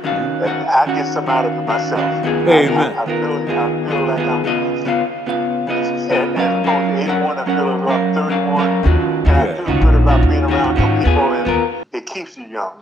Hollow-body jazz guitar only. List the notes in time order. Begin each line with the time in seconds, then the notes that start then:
0.04 D#3 C#4 F#4 F5
0.44 D#3 C#4 F#4 F#5
0.86 D#3 C#4 F#4 F#5
1.26 D#3 C#4 F#4 F5
1.67 D#3 C#4 F#4 F5
1.95 D#3 C#4 F#4 F5
2.23 D#3 B3 F4 G#4
2.65 D#3 B3 F4 A#4
3.06 D#3 B3 F4 A#4
3.47 D#3 B3 F4 G#4
3.89 D#3 B3 F4 G#4
4.16 D#3 B3 F4 G#4
4.44 C#3 B3 F4 D#5
4.85 C#3 B3 F4 F5
5.26 C#3 B3 F4 F5
5.67 C#3 B3 F4 D#5
6.10 C#3 B3 F4 D#5
6.36 F#3 C#4 A#4 F5
6.64 F#3 C#4 A#4 F5
7.06 F#3 C#4 A#4 F#5
7.46 F#3 C#4 A#4 F#5
7.88 F#3 C#4 A#4 F5
8.28 F#3 C#4 A#4 F5
8.56 F#3 C#4 A#4 F5
8.83 D#3 C#4 F4 F#4
9.25 D#3 C#4 F4 F#4
9.66 D#3 C#4 F4 F#4
10.07 D#3 C#4 F4 F#4
10.48 D#3 C#4 F4 F#4
10.76 D#3 C#4 F4 F#4
11.04 B3 F4 G#4
11.45 B3 F4 A#4